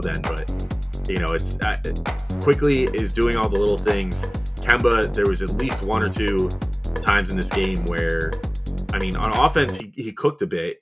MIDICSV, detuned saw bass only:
0, 0, Header, 1, 2, 480
1, 0, Start_track
1, 0, Tempo, 454545
1, 748, Time_signature, 4, 2, 24, 8
1, 10358, End_track
2, 0, Start_track
2, 0, Title_t, "Detuned saw bass"
2, 0, Program_c, 0, 39
2, 28, Note_on_c, 0, 30, 82
2, 205, Note_off_c, 0, 30, 0
2, 508, Note_on_c, 0, 30, 105
2, 686, Note_off_c, 0, 30, 0
2, 987, Note_on_c, 0, 30, 82
2, 1165, Note_off_c, 0, 30, 0
2, 1468, Note_on_c, 0, 30, 85
2, 1645, Note_off_c, 0, 30, 0
2, 1947, Note_on_c, 0, 28, 97
2, 2125, Note_off_c, 0, 28, 0
2, 2426, Note_on_c, 0, 42, 95
2, 2605, Note_off_c, 0, 42, 0
2, 2907, Note_on_c, 0, 30, 103
2, 3085, Note_off_c, 0, 30, 0
2, 3386, Note_on_c, 0, 28, 80
2, 3565, Note_off_c, 0, 28, 0
2, 3866, Note_on_c, 0, 30, 82
2, 4045, Note_off_c, 0, 30, 0
2, 4346, Note_on_c, 0, 30, 101
2, 4525, Note_off_c, 0, 30, 0
2, 4827, Note_on_c, 0, 30, 82
2, 5005, Note_off_c, 0, 30, 0
2, 5307, Note_on_c, 0, 30, 81
2, 5485, Note_off_c, 0, 30, 0
2, 5787, Note_on_c, 0, 28, 96
2, 5965, Note_off_c, 0, 28, 0
2, 6267, Note_on_c, 0, 42, 95
2, 6445, Note_off_c, 0, 42, 0
2, 6746, Note_on_c, 0, 30, 105
2, 6925, Note_off_c, 0, 30, 0
2, 7228, Note_on_c, 0, 28, 83
2, 7405, Note_off_c, 0, 28, 0
2, 7707, Note_on_c, 0, 30, 86
2, 7885, Note_off_c, 0, 30, 0
2, 8187, Note_on_c, 0, 30, 106
2, 8365, Note_off_c, 0, 30, 0
2, 8667, Note_on_c, 0, 30, 85
2, 8845, Note_off_c, 0, 30, 0
2, 9146, Note_on_c, 0, 30, 84
2, 9325, Note_off_c, 0, 30, 0
2, 9627, Note_on_c, 0, 28, 93
2, 9805, Note_off_c, 0, 28, 0
2, 10107, Note_on_c, 0, 42, 96
2, 10285, Note_off_c, 0, 42, 0
2, 10358, End_track
0, 0, End_of_file